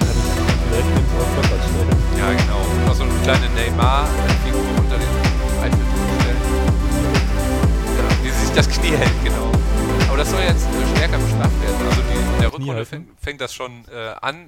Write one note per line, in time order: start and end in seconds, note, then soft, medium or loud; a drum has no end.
0.01 0.34 E2 loud
0.01 0.34 F#3 medium
0.01 3.78 F#3 medium
0.01 0.34 B3 medium
0.01 3.78 B3 medium
0.01 1.90 E4 medium
0.01 0.34 E4 medium
0.01 0.34 F#4 medium
0.01 0.34 B4 loud
0.01 kick loud
0.01 closed hi-hat medium
0.01 crash loud
0.01 ride medium
0.01 impact medium
0.13 closed hi-hat soft
0.25 open hi-hat loud
0.37 0.70 E2 loud
0.37 0.70 F#3 loud
0.37 0.70 B3 medium
0.37 0.70 E4 medium
0.37 0.70 F#4 medium
0.37 0.70 D5 loud
0.37 cross-stick medium
0.37 closed hi-hat medium
0.49 kick loud
0.49 clap loud
0.49 closed hi-hat medium
0.49 ride medium
0.61 closed hi-hat soft
0.73 1.06 E2 loud
0.73 1.05 F#3 medium
0.73 1.05 B3 medium
0.73 1.05 E4 medium
0.73 1.05 F#4 medium
0.73 1.05 B4 loud
0.73 open hi-hat loud
0.84 closed hi-hat medium
0.96 kick loud
0.96 closed hi-hat medium
0.96 ride medium
1.08 1.54 E2 loud
1.08 1.53 F#3 loud
1.08 1.53 B3 medium
1.08 1.53 E4 medium
1.08 1.53 F#4 medium
1.08 1.53 D5 loud
1.08 closed hi-hat soft
1.20 open hi-hat loud
1.32 closed hi-hat medium
1.44 kick loud
1.44 clap loud
1.44 closed hi-hat medium
1.44 ride medium
1.56 1.89 E2 loud
1.56 1.68 F#3 medium
1.56 1.68 B3 medium
1.56 1.68 E4 medium
1.56 1.68 F#4 medium
1.56 1.68 B4 medium
1.56 closed hi-hat soft
1.68 open hi-hat loud
1.80 closed hi-hat medium
1.92 2.25 E2 loud
1.92 2.24 F#3 medium
1.92 2.24 B3 medium
1.92 2.24 E4 medium
1.92 2.24 F#4 medium
1.92 3.80 F#4 medium
1.92 2.24 B4 loud
1.92 kick loud
1.92 closed hi-hat medium
1.92 ride medium
2.04 closed hi-hat soft
2.15 open hi-hat loud
2.27 2.61 E2 loud
2.27 2.60 F#3 loud
2.27 2.60 B3 medium
2.27 2.60 E4 medium
2.27 2.60 F#4 medium
2.27 2.60 D5 loud
2.27 cross-stick medium
2.27 closed hi-hat medium
2.39 kick loud
2.39 clap loud
2.39 closed hi-hat medium
2.39 ride medium
2.51 closed hi-hat soft
2.63 2.96 E2 loud
2.63 2.96 F#3 medium
2.63 2.96 B3 medium
2.63 2.96 E4 medium
2.63 2.96 F#4 medium
2.63 2.96 B4 medium
2.63 open hi-hat loud
2.75 closed hi-hat medium
2.87 kick loud
2.87 closed hi-hat medium
2.87 ride medium
2.99 3.44 E2 loud
2.99 3.43 F#3 medium
2.99 3.44 B3 medium
2.99 3.44 E4 medium
2.99 3.44 F#4 medium
2.99 3.44 D5 loud
2.99 closed hi-hat soft
3.11 open hi-hat loud
3.23 closed hi-hat medium
3.34 kick loud
3.34 clap loud
3.34 closed hi-hat medium
3.34 ride medium
3.46 3.80 E2 loud
3.46 3.59 F#3 medium
3.46 3.59 B3 medium
3.46 3.59 E4 medium
3.46 3.59 F#4 medium
3.46 3.59 B4 medium
3.46 closed hi-hat soft
3.58 open hi-hat loud
3.70 closed hi-hat medium
3.82 4.15 C2 loud
3.82 4.15 G3 medium
3.82 7.59 G3 medium
3.82 4.15 C4 medium
3.82 7.59 C4 medium
3.82 4.15 D4 medium
3.82 7.59 D4 medium
3.82 4.15 G4 medium
3.82 4.15 C5 loud
3.82 kick loud
3.82 closed hi-hat medium
3.82 ride medium
3.94 closed hi-hat soft
4.06 open hi-hat loud
4.18 4.51 C2 loud
4.18 4.51 G3 loud
4.18 4.51 C4 medium
4.18 4.51 D4 medium
4.18 4.51 G4 medium
4.18 4.51 D5 loud
4.18 cross-stick medium
4.18 closed hi-hat medium
4.29 kick loud
4.29 clap loud
4.29 closed hi-hat medium
4.29 ride medium
4.42 closed hi-hat soft
4.53 4.87 C2 loud
4.53 4.86 G3 medium
4.53 4.86 C4 medium
4.53 4.86 D4 medium
4.53 4.86 G4 medium
4.53 4.86 C5 medium
4.53 open hi-hat loud
4.65 closed hi-hat medium
4.77 kick loud
4.77 closed hi-hat medium
4.77 ride medium
4.89 5.34 C2 loud
4.89 5.34 G3 medium
4.89 5.34 C4 medium
4.89 5.34 D4 medium
4.89 5.34 G4 medium
4.89 5.34 D5 loud
4.89 closed hi-hat soft
5.01 open hi-hat loud
5.13 closed hi-hat medium
5.25 kick loud
5.25 clap loud
5.25 closed hi-hat medium
5.25 ride medium
5.37 5.70 C2 loud
5.37 5.49 G3 medium
5.37 5.49 C4 medium
5.37 5.49 D4 medium
5.37 5.49 G4 medium
5.37 5.49 C5 medium
5.37 closed hi-hat soft
5.49 open hi-hat loud
5.61 closed hi-hat medium
5.72 6.06 C2 loud
5.72 6.05 G3 medium
5.72 6.05 C4 medium
5.72 6.05 D4 medium
5.72 6.05 G4 medium
5.72 6.05 C5 loud
5.72 kick loud
5.72 closed hi-hat medium
5.72 ride medium
5.84 closed hi-hat soft
5.96 open hi-hat loud
6.08 6.42 C2 loud
6.08 6.41 G3 loud
6.08 6.41 C4 medium
6.08 6.41 D4 medium
6.08 6.41 G4 medium
6.08 6.41 D5 loud
6.08 cross-stick medium
6.08 closed hi-hat medium
6.20 kick loud
6.20 clap loud
6.20 closed hi-hat soft
6.20 ride medium
6.32 closed hi-hat soft
6.44 6.77 C2 loud
6.44 6.77 G3 medium
6.44 6.77 C4 medium
6.44 6.77 D4 medium
6.44 6.77 G4 medium
6.44 6.77 C5 loud
6.44 open hi-hat loud
6.56 closed hi-hat medium
6.68 kick loud
6.68 closed hi-hat soft
6.68 ride medium
6.80 7.01 C2 loud
6.80 7.01 G3 medium
6.80 7.01 C4 medium
6.80 7.01 D4 medium
6.80 7.01 G4 medium
6.80 7.01 D5 loud
6.80 closed hi-hat soft
6.92 open hi-hat loud
7.03 7.25 C2 loud
7.03 7.24 G3 loud
7.03 7.24 C4 medium
7.03 7.24 D4 medium
7.03 7.24 G4 medium
7.03 7.24 A4 loud
7.03 closed hi-hat medium
7.15 kick loud
7.15 clap loud
7.15 closed hi-hat medium
7.15 ride medium
7.27 7.61 C2 medium
7.27 7.60 G3 loud
7.27 7.60 C4 medium
7.27 7.60 D4 medium
7.27 7.60 G4 medium
7.27 7.60 D5 loud
7.27 closed hi-hat soft
7.39 open hi-hat loud
7.51 open hi-hat medium
7.63 7.96 A1 loud
7.63 11.40 G3 medium
7.63 7.96 A3 medium
7.63 11.40 A3 medium
7.63 7.96 C4 medium
7.63 11.40 C4 medium
7.63 7.96 E4 medium
7.63 7.96 G4 medium
7.63 7.96 A4 loud
7.63 kick loud
7.63 ride medium
7.75 closed hi-hat soft
7.87 open hi-hat loud
7.99 8.32 A1 loud
7.99 8.32 A3 loud
7.99 8.32 C4 medium
7.99 8.32 E4 medium
7.99 8.32 G4 medium
7.99 8.32 B4 loud
7.99 cross-stick medium
7.99 closed hi-hat medium
8.11 kick loud
8.11 clap loud
8.11 closed hi-hat medium
8.11 ride medium
8.23 closed hi-hat soft
8.34 8.68 A1 loud
8.34 8.67 A3 medium
8.34 8.67 C4 medium
8.34 8.67 E4 medium
8.34 8.67 G4 medium
8.34 8.67 A4 medium
8.34 open hi-hat loud
8.46 closed hi-hat medium
8.58 kick loud
8.58 closed hi-hat soft
8.58 ride medium
8.70 9.15 A1 loud
8.70 9.15 A3 medium
8.70 9.15 C4 medium
8.70 9.15 E4 medium
8.70 9.15 G4 medium
8.70 9.15 B4 loud
8.70 closed hi-hat soft
8.82 open hi-hat loud
8.94 closed hi-hat medium
9.06 kick loud
9.06 clap loud
9.06 closed hi-hat medium
9.06 ride medium
9.18 9.51 A1 loud
9.18 9.30 A3 medium
9.18 9.30 C4 medium
9.18 9.30 E4 medium
9.18 9.30 G4 medium
9.18 9.30 A4 medium
9.18 closed hi-hat soft
9.30 open hi-hat loud
9.42 closed hi-hat medium
9.54 9.87 A1 loud
9.54 9.86 A3 medium
9.54 9.86 C4 medium
9.54 9.86 E4 medium
9.54 9.86 G4 medium
9.54 9.86 A4 loud
9.54 kick loud
9.54 closed hi-hat medium
9.54 ride medium
9.65 closed hi-hat soft
9.77 open hi-hat loud
9.89 10.23 A1 loud
9.89 10.22 A3 loud
9.89 10.22 C4 medium
9.89 10.22 E4 medium
9.89 10.22 G4 medium
9.89 10.22 B4 loud
9.89 cross-stick medium
9.89 closed hi-hat medium
10.01 kick loud
10.01 clap loud
10.01 closed hi-hat medium
10.01 ride medium
10.13 closed hi-hat soft
10.25 10.58 A1 loud
10.25 10.58 A3 medium
10.25 10.58 C4 medium
10.25 10.58 E4 medium
10.25 10.58 G4 medium
10.25 10.58 A4 medium
10.25 open hi-hat loud
10.37 closed hi-hat medium
10.49 kick loud
10.49 closed hi-hat medium
10.49 ride medium
10.61 11.06 A1 loud
10.61 11.05 A3 medium
10.61 11.05 C4 medium
10.61 11.05 E4 medium
10.61 11.05 G4 medium
10.61 11.05 B4 loud
10.61 closed hi-hat soft
10.73 open hi-hat loud
10.84 closed hi-hat medium
10.96 kick loud
10.96 clap loud
10.96 closed hi-hat medium
10.96 ride medium
11.08 11.42 A2 loud
11.08 11.20 A3 medium
11.08 11.20 C4 medium
11.08 11.20 E4 medium
11.08 11.20 G4 medium
11.08 11.20 A4 medium
11.08 closed hi-hat soft
11.20 open hi-hat loud
11.32 closed hi-hat medium
11.44 11.77 B1 loud
11.44 12.49 D3 medium
11.44 11.77 F#3 medium
11.44 12.49 F#3 medium
11.44 12.49 B3 medium
11.44 11.77 B3 medium
11.44 11.77 D4 medium
11.44 11.77 F#4 medium
11.44 11.77 B4 loud
11.44 kick loud
11.44 closed hi-hat medium
11.44 ride medium
11.56 closed hi-hat soft
11.68 open hi-hat loud
11.80 12.13 B1 loud
11.80 12.13 F#3 loud
11.80 12.13 B3 medium
11.80 12.13 D4 medium
11.80 12.13 F#4 medium
11.80 12.13 D5 loud
11.80 cross-stick medium
11.80 closed hi-hat medium
11.92 kick loud
11.92 clap loud
11.92 closed hi-hat medium
11.92 ride medium
12.04 closed hi-hat soft
12.15 12.49 B1 loud
12.15 12.48 F#3 medium
12.15 12.48 B3 medium
12.15 12.48 D4 medium
12.15 12.48 F#4 medium
12.15 12.48 B4 medium
12.15 open hi-hat loud
12.27 closed hi-hat medium
12.39 kick loud
12.39 closed hi-hat medium
12.39 ride medium